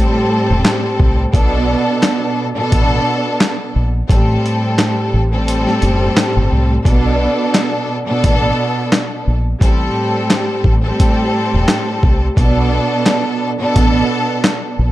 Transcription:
Already playing: string section A2 G3 C4 A4
0.50 fingered electric bass E1
0.65 snare, clap, closed hi-hat
1.00 fingered electric bass C2, kick
1.33 fingered electric bass B1, string section B2 B3 D4 A4, kick, closed hi-hat
2.03 snare, clap, closed hi-hat
2.56 string section B2 B3 D4 A4
2.72 fingered electric bass A1, kick, closed hi-hat
3.41 snare, clap, closed hi-hat
3.76 fingered electric bass A#1
4.09 fingered electric bass A1, string section A2 G3 C4 A4, kick, closed hi-hat
4.46 closed hi-hat
4.79 snare, clap, closed hi-hat
5.14 fingered electric bass A1
5.32 string section A2 G3 C4 A4
5.48 closed hi-hat
5.67 snare
5.82 fingered electric bass F#1, closed hi-hat
6.17 snare, clap, closed hi-hat
6.37 fingered electric bass G1
6.52 fingered electric bass C2
6.84 fingered electric bass B1, string section B2 B3 D4 A4, kick, closed hi-hat
7.54 snare, clap, closed hi-hat
8.07 string section B2 B3 D4 A4
8.24 fingered electric bass A1, kick, closed hi-hat
8.92 snare, clap, closed hi-hat
9.27 fingered electric bass A#1
9.60 fingered electric bass A1, string section A2 G3 C4 A4, kick, closed hi-hat
10.30 snare, clap, closed hi-hat
10.64 fingered electric bass A1, kick
10.83 string section A2 G3 C4 A4
11.00 kick, closed hi-hat
11.54 fingered electric bass E1
11.68 snare, clap, closed hi-hat
12.03 fingered electric bass C2, kick
12.36 fingered electric bass B1, string section B2 B3 D4 A4, kick, closed hi-hat
13.06 snare, clap, closed hi-hat
13.59 string section B2 B3 D4 A4
13.76 fingered electric bass A1, kick, closed hi-hat
14.44 snare, clap, closed hi-hat
14.79 fingered electric bass A#1

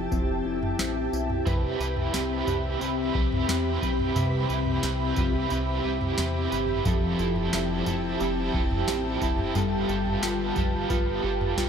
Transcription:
Already playing: clean electric guitar F3 C4 E4 A4, ambient pad G4 E5 G5 A5
0.11 analog synth bass F1, clean electric guitar C4, kick, tambourine
0.45 analog synth bass F1, clean electric guitar E4
0.63 floor tom
0.79 analog synth bass A1, clean electric guitar C4, snare, tambourine
1.13 analog synth bass B1, clean electric guitar E4, tambourine
1.30 floor tom
1.46 analog synth bass C2, overdriven electric guitar C4 E4 G4 B4, ambient pad C4 B5, kick, floor tom, tambourine
1.79 analog synth bass C2, overdriven electric guitar G4 B4, tambourine
1.83 overdriven electric guitar E4
1.97 floor tom
2.13 analog synth bass C2, overdriven electric guitar C4 E4 G4 B4, snare, tambourine
2.47 analog synth bass C2, overdriven electric guitar G4 B4, floor tom, tambourine
2.51 overdriven electric guitar E4
2.80 analog synth bass C2, overdriven electric guitar C4 E4 G4 B4, tambourine
3.14 analog synth bass C2, overdriven electric guitar E4 G4 B4, kick
3.32 floor tom
3.48 analog synth bass E2, overdriven electric guitar C4 E4 G4 B4, snare, tambourine
3.81 analog synth bass B1, overdriven electric guitar G4 B4, kick, tambourine
3.85 overdriven electric guitar E4
3.99 floor tom
4.15 analog synth bass C2, clean electric guitar C3, overdriven electric guitar C4 E4 G4 B4, floor tom, tambourine
4.49 analog synth bass C2, overdriven electric guitar E4 G4 B4, tambourine
4.66 floor tom
4.83 analog synth bass C2, overdriven electric guitar C4 E4 G4 B4, snare, tambourine
5.16 analog synth bass C2, clean electric guitar F4, overdriven electric guitar G4 B4, kick, floor tom, tambourine
5.20 overdriven electric guitar E4
5.34 clean electric guitar G4
5.50 analog synth bass C2, overdriven electric guitar C4 E4 G4, tambourine
5.54 overdriven electric guitar B4
5.83 analog synth bass C2, overdriven electric guitar E4 G4 B4
6.01 floor tom
6.18 analog synth bass E2, overdriven electric guitar C4 E4 G4 B4, snare, tambourine
6.51 analog synth bass G1, overdriven electric guitar E4 G4 B4, tambourine
6.69 floor tom
6.85 analog synth bass F1, overdriven electric guitar F3 G3 C4 E4 A4, ambient pad G5 A5, kick, floor tom, tambourine
7.19 analog synth bass F1, overdriven electric guitar E4 A4, tambourine
7.23 overdriven electric guitar C4
7.36 floor tom
7.53 analog synth bass F1, overdriven electric guitar F3 G3 C4 E4 A4, snare, tambourine
7.86 analog synth bass F1, overdriven electric guitar E4 A4, floor tom, tambourine
7.90 overdriven electric guitar C4
8.20 analog synth bass F1, overdriven electric guitar G3 C4 E4 A4, tambourine
8.53 analog synth bass F1, overdriven electric guitar C4 E4 A4, kick
8.71 floor tom
8.87 analog synth bass A1, overdriven electric guitar F3 G3 C4 E4 A4, snare, tambourine
9.20 analog synth bass F1, overdriven electric guitar E4 A4, kick, tambourine
9.24 overdriven electric guitar C4
9.38 floor tom
9.54 analog synth bass G1, overdriven electric guitar G3 B3 F4 G4 A4, ambient pad B4, floor tom, tambourine
9.88 analog synth bass G1, overdriven electric guitar F4 G4 A4, tambourine
10.06 floor tom
10.22 analog synth bass G1, overdriven electric guitar G3 B3 F4 G4 A4, snare, tambourine
10.55 analog synth bass G1, overdriven electric guitar G4 A4, kick, floor tom, tambourine
10.59 overdriven electric guitar F4
10.89 analog synth bass G1, overdriven electric guitar B3 F4 G4, kick, tambourine
10.93 overdriven electric guitar A4
11.23 analog synth bass G1, overdriven electric guitar F4 G4 A4
11.41 floor tom
11.57 analog synth bass B1, overdriven electric guitar G3 B3 F4 G4 A4, snare, tambourine

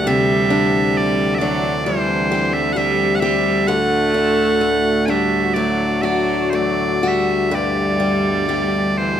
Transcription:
Already playing: bagpipes D2 D3, brass ensemble D3, steel-string acoustic guitar B3 D4 G4
0.03 steel-string acoustic guitar C3, brass ensemble E3 C4, viola G3
0.07 bagpipes E5
0.50 steel-string acoustic guitar D4
0.92 viola G3
0.97 bagpipes D5
1.35 bagpipes D5 E5
1.40 viola F#3, steel-string acoustic guitar D4
1.85 viola E3, steel-string acoustic guitar G3, bagpipes C5
2.32 steel-string acoustic guitar G4
2.53 viola G3, bagpipes E5
2.73 viola G3, steel-string acoustic guitar G3, bagpipes F#5
2.77 bagpipes E5
3.15 bagpipes F#5
3.20 viola G3, steel-string acoustic guitar G4, bagpipes E5
3.67 brass ensemble D2 A2 F#4, steel-string acoustic guitar D3, viola A3, bagpipes F#5
4.14 steel-string acoustic guitar D4
4.61 steel-string acoustic guitar A3
5.06 viola G3, steel-string acoustic guitar D4, bagpipes G#5
5.10 bagpipes E5
5.54 viola F#3, steel-string acoustic guitar A3, bagpipes D5
6.00 viola G3, steel-string acoustic guitar F#4, bagpipes D5 E5
6.04 viola F#3
6.50 viola E3 F#3, steel-string acoustic guitar A3, bagpipes C5
6.55 bagpipes D5
7.03 viola G3, steel-string acoustic guitar F#4
7.08 bagpipes E5
7.51 steel-string acoustic guitar G2 G4, brass ensemble G2 B2 E3, bagpipes D5
7.55 viola G3
8.00 steel-string acoustic guitar G3
8.49 steel-string acoustic guitar G4
8.97 viola E3, bagpipes C5

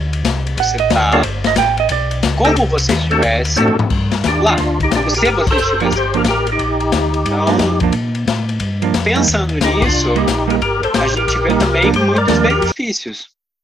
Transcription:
Already playing: tonewheel organ D2
0.13 ride
0.24 tonewheel organ C2, kick, snare, hi-hat pedal, ride
0.47 ride
0.57 tonewheel organ A1, hollow-body jazz guitar F#5, kick, ride
0.78 hollow-body jazz guitar D#5, ride
0.90 tonewheel organ D2, hollow-body jazz guitar D5, kick, snare, hi-hat pedal, ride
1.12 tonewheel organ G3 A#3 D4 F4 A4, hollow-body jazz guitar C#5, ride
1.23 tonewheel organ G1, hollow-body jazz guitar C5, kick, ride
1.44 hollow-body jazz guitar D#5, snare, ride
1.56 tonewheel organ A1, hollow-body jazz guitar G5, kick, snare, hi-hat pedal, ride
1.77 hollow-body jazz guitar D#5, ride
1.89 tonewheel organ B1, hollow-body jazz guitar D5, kick, ride
2.11 ride
2.23 tonewheel organ C#2, kick, snare, hi-hat pedal, ride
2.45 tonewheel organ A3 C4 D#4 G4 A4, ride
2.56 tonewheel organ C2, kick, ride
2.78 ride
2.89 tonewheel organ D#2, kick, snare, hi-hat pedal, ride
3.11 tonewheel organ A3 C4 D4 F#4 A4, ride
3.22 tonewheel organ D2, kick, ride
3.45 ride
3.56 tonewheel organ A2 A3 C4 D4 F#4 A4, floor tom, hi-hat pedal
3.68 floor tom
3.79 tonewheel organ A2, floor tom
3.90 tonewheel organ G2, kick, crash
4.11 snare, ride
4.24 tonewheel organ D#2 G4, kick, snare, hi-hat pedal, ride
4.28 tonewheel organ D4
4.46 tonewheel organ D4 F4, ride
4.58 tonewheel organ D2, kick, snare, ride
4.80 tonewheel organ D#4, kick, ride
4.84 tonewheel organ G4
4.91 tonewheel organ A#1, kick, snare, hi-hat pedal, ride
4.95 tonewheel organ D4 G4
5.14 tonewheel organ G4 A#4, ride
5.25 tonewheel organ G1, kick, ride
5.47 tonewheel organ G1, kick, crash
5.51 tonewheel organ A4 C5
5.58 tonewheel organ F#1, hi-hat pedal
5.80 hollow-body jazz guitar F3 A#3 D4, ride
5.85 tonewheel organ G4 A#4
5.92 tonewheel organ G1 G4, kick, ride
5.97 tonewheel organ C5
6.14 hollow-body jazz guitar F3 A#3 D4, tonewheel organ G4, ride
6.19 tonewheel organ A#4
6.24 tonewheel organ A1, kick, snare, hi-hat pedal, ride
6.28 tonewheel organ G4 A#4
6.47 ride
6.52 tonewheel organ D#4 G4
6.59 tonewheel organ A#1, kick, ride
6.80 ride
6.92 tonewheel organ D2, kick, snare, hi-hat pedal, ride
7.14 ride
7.26 tonewheel organ G2, kick, ride
7.47 hollow-body jazz guitar F3 A#3 D4, snare, ride
7.59 tonewheel organ F2, kick, snare, hi-hat pedal, ride
7.80 hollow-body jazz guitar F3 A#3 D4, kick, ride
7.92 tonewheel organ A#2, kick, ride
8.15 ride
8.27 tonewheel organ A2, kick, snare, hi-hat pedal, ride
8.49 ride
8.60 tonewheel organ G2, kick, ride
8.82 hollow-body jazz guitar F3 A#3 D4, ride
8.94 tonewheel organ F2, kick, snare, hi-hat pedal, ride
9.16 hollow-body jazz guitar G3 A#3 D#4, ride
9.27 tonewheel organ D#2, kick, ride
9.49 ride
9.61 tonewheel organ D2 G4, kick, snare, hi-hat pedal, ride
9.65 tonewheel organ D#4
9.82 tonewheel organ F4, kick, crash
9.87 tonewheel organ D4
9.93 tonewheel organ C2
10.15 hollow-body jazz guitar G3 A#3 D#4, tonewheel organ D#4 G4, ride
10.27 tonewheel organ A#1, kick, snare, hi-hat pedal, ride
10.47 hollow-body jazz guitar G3 A#3 D#4, tonewheel organ A#4, ride
10.52 tonewheel organ G4
10.61 tonewheel organ G1 G4 A#4, kick, ride
10.82 tonewheel organ G1 A4 C5, ride
10.94 tonewheel organ A1 G4 C5, kick, snare, hi-hat pedal, ride
11.17 tonewheel organ G4 A#4, ride
11.28 tonewheel organ A#1, kick, ride
11.48 hollow-body jazz guitar G3 A#3 D#4, ride
11.60 tonewheel organ C2, kick, snare, hi-hat pedal, ride
11.82 hollow-body jazz guitar F3 A#3 D4, ride
11.94 tonewheel organ G2 G4 C5, kick, ride
12.16 tonewheel organ A#4 D5, ride
12.27 tonewheel organ D#2, hollow-body jazz guitar F3 A#3 D4, kick, snare, hi-hat pedal, ride
12.50 tonewheel organ G4 A#4, ride
12.62 tonewheel organ F2, kick, ride

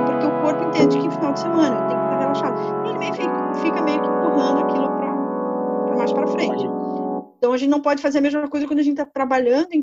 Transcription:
Already playing: harmonium C#3 E3 G#3 B3 E4
0.79 synth pluck E3 B3 C#4 G#4
1.06 harmonium F#3 A3
3.16 harmonium F#3 G#3 B3 C#4 D4

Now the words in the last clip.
Porque o corpo entende que final de semana eu tenho que estar relaxado. E ele meio fica, fica meio que empurrando aquilo para para mais para frente. Então, a gente não pode fazer a mesma coisa quando a gente está trabalhando em